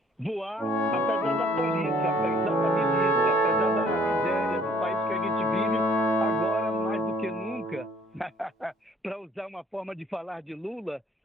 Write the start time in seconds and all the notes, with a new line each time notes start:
0.60 A2 C#4 E4 C#5
0.91 B2
1.22 C#3 A3 E5
1.53 E3
1.84 D3 F#3 F#4 A4
2.16 A2
2.48 C#3 E3 A4 C#5
2.81 C#3
3.15 B2 E3
3.50 A2
3.85 E2 G#3 G#4 B4
4.23 F#2
4.61 A2 A3 E4 C#5